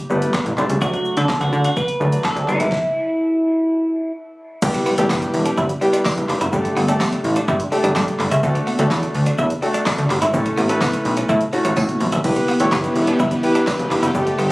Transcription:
0.10 G1 G3 A3 B3, shaker
0.22 closed hi-hat, shaker
0.34 kick, snare, clap, shaker
0.46 A1, closed hi-hat, shaker
0.57 C2 G3 A3 D4, clap, shaker
0.70 C#2, closed hi-hat, shaker
0.81 D2 F#3 A3 D4 F#4, kick, shaker
0.93 F#4, closed hi-hat, shaker
1.05 shaker
1.17 D3 A4, closed hi-hat, shaker
1.29 kick, snare, clap, shaker
1.41 D2 F#4, closed hi-hat, shaker
1.53 D3, shaker
1.64 F#4, closed hi-hat, shaker
1.76 B4, kick, shaker
1.88 closed hi-hat, shaker
2.00 D2 F#3 A3 D4, shaker
2.12 closed hi-hat, shaker
2.24 A4, kick, snare, clap, shaker
2.36 D2, closed hi-hat, shaker
2.48 G1 F#3 A3 B3 E4, clap, shaker
2.60 G#1, closed hi-hat, shaker
2.72 kick, snare
4.62 E1 G3 B3 E4 G4, kick, crash, impact, shaker
4.74 muted clean electric guitar stroke, closed hi-hat, shaker
4.86 B3, open hi-hat, shaker
4.98 E1 G3 A3 B3 E4 G4, closed hi-hat, shaker
5.10 G1 B3, kick, snare, clap, tambourine, shaker
5.22 muted clean electric guitar stroke, closed hi-hat, shaker
5.34 E1, open hi-hat, shaker
5.46 D4, closed hi-hat, shaker
5.57 G1 E4, kick, shaker
5.69 closed hi-hat, shaker
5.81 G3 B3 E4 G4, muted clean electric guitar stroke, open hi-hat, shaker
5.93 D4, closed hi-hat, shaker
6.05 D4, kick, snare, clap, tambourine, shaker
6.17 E1, closed hi-hat, shaker
6.29 F1, muted clean electric guitar stroke, clap, open hi-hat, shaker
6.41 F#1 E4, closed hi-hat, shaker
6.52 G1 A3 D4 G4 A4, kick, shaker
6.65 muted clean electric guitar stroke, closed hi-hat, shaker
6.77 G1 B3, open hi-hat, shaker
6.88 A3 D4 G4 A4, closed hi-hat, shaker
7.00 B3, kick, snare, clap, tambourine, shaker
7.12 muted clean electric guitar stroke, closed hi-hat, shaker
7.24 A1, open hi-hat, shaker
7.36 D4, closed hi-hat, shaker
7.48 G2 E4, kick, shaker
7.60 closed hi-hat, shaker
7.72 A3 D4 G4 A4, muted clean electric guitar stroke, open hi-hat, shaker
7.84 G1 D4, closed hi-hat, shaker
7.95 G2 D4, kick, snare, clap, tambourine, shaker
8.08 closed hi-hat, shaker
8.19 G1, muted clean electric guitar stroke, clap, open hi-hat, shaker
8.31 C#2 E4, closed hi-hat, shaker
8.43 D2 A3 D4 F#4 A4, kick, shaker
8.55 muted clean electric guitar stroke, closed hi-hat, shaker
8.67 B3, open hi-hat, shaker
8.79 D2 A3 D4 F#4 A4, closed hi-hat, shaker
8.91 E2 B3, kick, snare, clap, tambourine, shaker
9.03 muted clean electric guitar stroke, closed hi-hat, shaker
9.15 D2, open hi-hat, shaker
9.26 D4, closed hi-hat, shaker
9.38 E2 E4, kick, shaker
9.50 closed hi-hat, shaker
9.62 A3 D4 F#4 A4, muted clean electric guitar stroke, open hi-hat, shaker
9.74 D4, closed hi-hat, shaker
9.86 D4, kick, snare, clap, tambourine, shaker
9.98 D2, closed hi-hat, shaker
10.10 G1, muted clean electric guitar stroke, clap, open hi-hat, shaker
10.22 G#1 E4, closed hi-hat, shaker
10.33 A1 A3 C#4 E4 A4, kick, shaker
10.46 muted clean electric guitar stroke, closed hi-hat, shaker
10.57 A1 B3, open hi-hat, shaker
10.69 A3 C#4 E4 B4, closed hi-hat, shaker
10.81 B3, kick, snare, clap, tambourine, shaker
10.93 muted clean electric guitar stroke, closed hi-hat, shaker
11.05 B1, open hi-hat, shaker
11.17 C#4, closed hi-hat, shaker
11.29 A2 E4, kick, shaker
11.41 closed hi-hat, shaker
11.53 A3 C#4 E4 F#4, muted clean electric guitar stroke, open hi-hat, shaker
11.65 A1 C#4, closed hi-hat, shaker
11.76 A2 C#4, kick, high tom, tambourine, shaker
11.89 closed hi-hat, mid tom, shaker
12.00 A1, muted clean electric guitar stroke, mid tom, open hi-hat, shaker
12.12 D#1 E4, closed hi-hat, floor tom, shaker
12.24 E1 E3 B3 E4 G4 B4, kick, crash
12.36 muted clean electric guitar stroke, closed hi-hat, shaker
12.48 B3, open hi-hat, shaker
12.60 E1 A3 B3 E4 G4 C#5, closed hi-hat, shaker
12.72 G1 B3, kick, snare, clap, tambourine, shaker
12.84 muted clean electric guitar stroke, closed hi-hat, shaker
12.96 E1, open hi-hat, shaker
13.07 D4, closed hi-hat, shaker
13.19 G1 E4, kick, shaker
13.31 closed hi-hat, shaker
13.43 B3 E4 G4 B4, muted clean electric guitar stroke, open hi-hat, shaker
13.55 D4, closed hi-hat, shaker
13.67 D4, kick, snare, clap, tambourine, shaker
13.79 E1, closed hi-hat, shaker
13.91 F1, muted clean electric guitar stroke, clap, open hi-hat, shaker
14.03 F#1 E4, closed hi-hat, shaker
14.15 G1 D3 A3 D4 G4 A4, kick, shaker
14.27 muted clean electric guitar stroke, closed hi-hat, shaker
14.39 G1 B3, open hi-hat, shaker

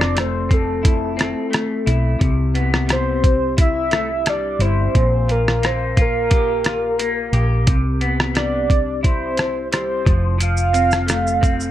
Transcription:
Already playing: F1 F3 C4 D5
0.01 cross-stick
0.15 A3, cross-stick, closed hi-hat
0.20 C5
0.49 C4, kick, closed hi-hat
0.54 A4
0.83 E4, kick, closed hi-hat
1.17 C4, cross-stick, closed hi-hat
1.51 A3, cross-stick, closed hi-hat
1.86 B1 E4, closed hi-hat
2.19 C2 C3, kick, closed hi-hat
2.54 B3, closed hi-hat
2.74 cross-stick
2.87 G3, cross-stick, closed hi-hat
2.92 C5
3.24 kick, closed hi-hat
3.57 E4, kick, closed hi-hat
3.61 E5
3.91 A3, cross-stick, closed hi-hat
4.26 G3 D5, cross-stick, closed hi-hat
4.59 G1 E4 C5, closed hi-hat
4.95 A#1 A#2, kick, closed hi-hat
5.28 F4 A#4, closed hi-hat
5.48 cross-stick
5.62 A#3 C5, cross-stick, closed hi-hat
5.97 F4, kick, closed hi-hat
6.01 A#4
6.30 G4, kick, closed hi-hat
6.64 F4, cross-stick, closed hi-hat
6.99 A#3, closed hi-hat
7.33 A#1 G4, closed hi-hat
7.67 C2 C3, kick, closed hi-hat
8.01 B3, closed hi-hat
8.20 cross-stick
8.34 G3 D5, cross-stick, closed hi-hat
8.70 kick, closed hi-hat
9.03 E4 C5, kick, closed hi-hat
9.37 cross-stick, closed hi-hat
9.72 G3 C5, cross-stick, closed hi-hat
10.05 F1 F3, kick, closed hi-hat
10.38 F3, closed hi-hat, shaker
10.43 F5
10.57 shaker
10.73 C4, closed hi-hat, shaker
10.91 cross-stick, shaker
11.06 A3, cross-stick, closed hi-hat, shaker
11.27 shaker
11.41 C4, kick, closed hi-hat, shaker
11.60 shaker

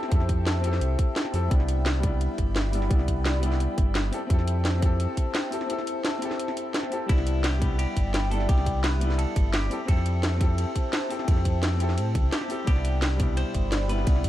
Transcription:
Already playing: C4 E4 G4 A4 C5 E5 G5 A5
0.03 snare
0.08 F2 C4 E4, kick, closed hi-hat
0.13 G4 A4
0.20 snare
0.29 kick, closed hi-hat
0.47 snare, closed hi-hat
0.61 C4 E4, closed hi-hat
0.65 G4 A4
0.73 snare
0.81 C2, closed hi-hat
0.99 kick, closed hi-hat
1.16 snare, closed hi-hat
1.25 snare
1.32 F2 C4 E4 G4 A4, open hi-hat
1.48 C2 G3 B3 D5 B5, kick, closed hi-hat
1.52 D4 E4
1.60 snare
1.68 closed hi-hat
1.86 snare, closed hi-hat
2.00 G3 B3, kick, closed hi-hat
2.05 D4 E4
2.21 closed hi-hat
2.38 G1, kick, closed hi-hat
2.56 snare, closed hi-hat
2.71 G3 B3 D4 E4, open hi-hat
2.82 snare
2.87 C2 G3 B3, kick, closed hi-hat
2.92 D4 E4
2.99 snare
3.08 kick, closed hi-hat
3.26 snare, closed hi-hat
3.40 G3 B3, closed hi-hat
3.44 D4 E4
3.52 snare
3.60 closed hi-hat
3.78 G1, kick, closed hi-hat
3.95 snare, closed hi-hat
4.11 C4 E4 G4 A4 C5 E5 A5, open hi-hat
4.27 F2 C4 E4, kick, closed hi-hat
4.31 G4 A4
4.39 snare
4.48 closed hi-hat
4.65 snare, closed hi-hat
4.79 C4 E4, kick, closed hi-hat
4.83 G4 A4
5.00 closed hi-hat
5.17 kick, closed hi-hat
5.35 snare, closed hi-hat
5.50 C4 E4 G4 A4, open hi-hat
5.61 snare
5.66 C4 E4, closed hi-hat
5.71 G4 A4
5.78 snare
5.87 closed hi-hat
6.05 snare, closed hi-hat
6.19 C4 E4, closed hi-hat
6.23 G4 A4
6.31 snare
6.39 closed hi-hat
6.48 snare
6.57 closed hi-hat
6.74 snare, closed hi-hat
6.83 snare
6.90 C4 E4 G4 A4, open hi-hat
7.06 C2 G3 B3 E4 D5 G5 B5, kick, closed hi-hat, ride bell
7.10 D4 E4
7.18 snare
7.27 closed hi-hat
7.44 G4, snare, closed hi-hat, ride bell
7.58 G3 B3, kick, closed hi-hat
7.63 D4 E4
7.79 G4, closed hi-hat, ride bell
7.96 G1, kick, closed hi-hat
8.14 G4, snare, closed hi-hat, ride bell
8.30 G3 B3 D4 E4 A4, open hi-hat
8.40 snare
8.45 C2 G3 B3 G4, kick, closed hi-hat, ride bell
8.50 D4 E4
8.58 snare
8.66 kick, closed hi-hat
8.83 B4, snare, closed hi-hat, ride bell
8.98 G3 B3, closed hi-hat
9.02 D4 E4
9.10 snare
9.18 A4, closed hi-hat, ride bell
9.36 G1, kick, closed hi-hat
9.53 G4, snare, closed hi-hat, ride bell
9.69 C4 E4 G4 A4 C5 G5 A5, open hi-hat
9.85 F2 C4 E4 A4, kick, closed hi-hat, ride bell
9.90 G4 A4
9.97 snare
10.06 closed hi-hat
10.23 snare, closed hi-hat, ride bell
10.38 C4 E4, kick, closed hi-hat
10.42 G4 A4
10.58 closed hi-hat, ride bell
10.76 kick, closed hi-hat
10.93 snare, closed hi-hat, ride bell
11.09 C4 E4 G4 A4, open hi-hat
11.19 snare
11.24 F2 C4 E4, kick, closed hi-hat, ride bell
11.29 G4 A4
11.37 snare
11.45 kick, closed hi-hat
11.63 snare, closed hi-hat, ride bell
11.77 C4 E4, closed hi-hat
11.81 G4 A4
11.89 snare
11.98 A2, closed hi-hat, ride bell
12.15 C2, kick, closed hi-hat
12.33 G4, snare, closed hi-hat, ride bell
12.41 snare
12.48 C4 E4 G4 A4, open hi-hat
12.64 C2 G3 B3 G4 D5 E5 B5, kick, closed hi-hat, ride bell
12.69 D4 E4
12.76 snare
12.85 closed hi-hat
13.02 snare, closed hi-hat, ride bell
13.16 B2 G3, kick, closed hi-hat
13.21 D4 E4
13.37 C5, closed hi-hat, ride bell
13.54 G1, kick, closed hi-hat
13.72 snare, closed hi-hat, ride bell
13.88 G3 B3 D4 E4 B4, open hi-hat
13.98 snare
14.04 C2 G3 B3, kick, closed hi-hat, ride bell
14.08 D4 E4
14.16 snare
14.24 kick, closed hi-hat

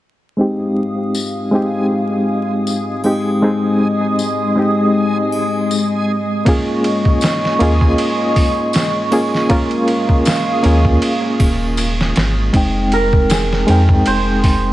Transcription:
0.37 G#3 C4 D#4 G4 G#4 F5 D#6
1.15 tambourine
1.51 G#3 C4 D#4 G4
2.67 tambourine
3.04 G#3 C4 D#4 G4, triangle
3.42 G#3 C4 D#4 G#4 D#5
4.19 tambourine
4.56 G#3 C4 D#4 G4
5.32 triangle
5.71 tambourine
6.45 A#3 C#4 F4 G#4 D#5 C#6, kick, ride
6.84 ride
7.05 kick
7.21 snare, ride, tambourine
7.45 snare
7.59 D#2 A#3 C#4 F4 G#4, ride
7.81 kick
7.98 ride
8.36 kick, open hi-hat
8.73 snare, ride, tambourine
9.11 A#3 C#4 F4 G#4, ride, triangle
9.35 snare
9.50 A#3 C#4 F4 A#4 F5, kick, ride
9.71 ride
9.88 ride
10.09 kick
10.25 snare, ride, tambourine
10.63 D#2 A#3 C#4 F4 G#4, ride
10.85 kick
11.02 ride
11.40 D#1, kick, ride, triangle
11.77 ride, tambourine
12.01 snare
12.16 G#1, snare, ride
12.53 F1 G#3 C4 D#4 G5, kick, ride
12.92 A#4, ride
13.13 kick
13.30 G#4, snare, ride, tambourine
13.53 snare
13.67 F2 G#3 C4 D#4 G5, ride
13.89 kick
14.06 F1 C5, ride
14.44 kick, open hi-hat

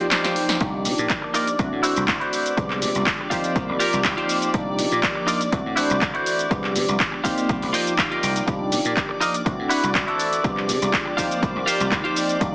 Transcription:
Already playing: F3 A#3 C4 D#4 G4 D5 D6
0.11 C5, snare, clap, closed hi-hat
0.24 F4 G4 C5, snare, closed hi-hat
0.36 open hi-hat
0.49 snare, closed hi-hat
0.60 C2 F3 A#3 D4 D#4 G4 D5 D6, kick, closed hi-hat, shaker
0.85 C3, open hi-hat, shaker
0.98 A#2, closed hi-hat, shaker
1.10 kick, clap, closed hi-hat, shaker
1.22 muted clean electric guitar stroke
1.34 D#4 F4 A#4 D5, open hi-hat, shaker
1.47 closed hi-hat, shaker
1.58 C2 E3 A3 C4 D4 F#4, muted clean electric guitar stroke, kick, closed hi-hat, shaker
1.72 A2
1.83 E4 F#4 C5, open hi-hat, shaker
1.96 C2, closed hi-hat, shaker
2.08 C2, kick, clap, closed hi-hat, shaker
2.20 E4 F#4 C5, closed hi-hat
2.33 open hi-hat, shaker
2.46 closed hi-hat, shaker
2.57 C2 F3 G#3 B3 D4 G4, kick, closed hi-hat, shaker
2.70 clap
2.82 C3, open hi-hat, shaker
2.95 C2, closed hi-hat, shaker
3.07 kick, clap, closed hi-hat, shaker
3.19 muted clean electric guitar stroke
3.30 F3 A#3 C4 D#4 F4 G4 C5, kick, open hi-hat, shaker
3.44 closed hi-hat, shaker
3.56 C2, kick, closed hi-hat, shaker
3.69 C2
3.79 F4 G4 A#4, open hi-hat, shaker
3.93 C2, closed hi-hat, shaker
4.05 C2, kick, clap, closed hi-hat, shaker
4.17 F4 G4 C5, closed hi-hat
4.29 open hi-hat, shaker
4.42 closed hi-hat, shaker
4.53 C2 F3 A#3 D4 D#4 G4, kick, closed hi-hat, shaker
4.79 C3, open hi-hat, shaker
4.92 A#2, closed hi-hat, shaker
5.03 kick, clap, closed hi-hat, shaker
5.15 muted clean electric guitar stroke
5.27 D#4 F4 A#4 D5, open hi-hat, shaker
5.41 closed hi-hat, shaker
5.52 C2 E3 A3 C4 D4 F#4, muted clean electric guitar stroke, kick, closed hi-hat, shaker
5.66 A2
5.76 E4 F#4 C5, open hi-hat, shaker
5.90 C2, closed hi-hat, shaker
6.01 C2, kick, clap, closed hi-hat, shaker
6.14 E4 F#4 C5, closed hi-hat
6.26 open hi-hat, shaker
6.39 closed hi-hat, shaker
6.50 C2 F3 G#3 B3 D4 G4, kick, closed hi-hat, shaker
6.64 clap
6.75 C3, open hi-hat, shaker
6.88 C2, closed hi-hat, shaker
7.00 kick, clap, closed hi-hat, shaker
7.12 muted clean electric guitar stroke
7.23 F3 A#3 C4 D#4 F4 G4 C5, kick, open hi-hat, shaker
7.38 closed hi-hat, shaker
7.49 C2, kick, closed hi-hat, shaker
7.62 C2, open hi-hat
7.73 F4 G4 C5 D#5, open hi-hat, shaker
7.87 closed hi-hat, shaker
7.99 F5, kick, clap, closed hi-hat, shaker
8.10 F4 G4 A#4, closed hi-hat
8.23 C2 G5, open hi-hat, shaker
8.36 closed hi-hat, shaker
8.46 C2 F3 A#3 D4 D#4 G4 D5 D6, kick, closed hi-hat, shaker
8.72 C3, open hi-hat, shaker
8.85 A#2, closed hi-hat, shaker
8.97 kick, clap, closed hi-hat, shaker
9.09 muted clean electric guitar stroke
9.20 D#4 F4 A#4 D#5, open hi-hat, shaker
9.34 closed hi-hat, shaker
9.45 C2 E3 A3 C4 D4 F#4, muted clean electric guitar stroke, kick, closed hi-hat, shaker
9.59 A2
9.69 E4 F#4 B4, open hi-hat, shaker
9.84 C2, closed hi-hat, shaker
9.95 C2, kick, clap, closed hi-hat, shaker
10.07 E4 F#4 A4, closed hi-hat
10.20 open hi-hat, shaker
10.33 closed hi-hat, shaker
10.43 C2 F3 G#3 B3 D4 G4, kick, closed hi-hat, shaker
10.57 clap
10.69 C3, open hi-hat, shaker
10.82 C2, closed hi-hat, shaker
10.93 kick, clap, closed hi-hat, shaker
11.06 muted clean electric guitar stroke
11.17 F3 A#3 C4 D#4 F4 G4 C5, kick, open hi-hat, shaker
11.31 closed hi-hat, shaker
11.43 C2, kick, closed hi-hat, shaker
11.56 C2
11.66 F4 G4 C5, open hi-hat, shaker
11.80 C2, closed hi-hat, shaker
11.92 C2, kick, clap, closed hi-hat, shaker
12.04 F4 G4 C5, closed hi-hat
12.16 open hi-hat, shaker
12.29 closed hi-hat, shaker
12.40 C2 F3 A#3 D4 D#4 G4, kick, closed hi-hat, shaker

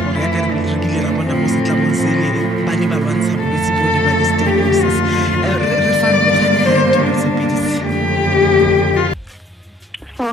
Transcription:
Already playing: F2 E3 A3 F4
0.15 E3 A3 E4
0.53 F2 D4
0.90 E3 A3
1.24 A2 F3 A3 C4
1.63 F3 A3
1.97 A2 C4
2.35 F3 A3
2.69 A2
3.05 F3 A3
3.40 F2 D3 A3 A4
4.47 G4
4.82 F4
5.59 G2 A#3 D5
6.66 C5
7.02 D4
7.82 F2 D3 A3 G4
8.96 F4

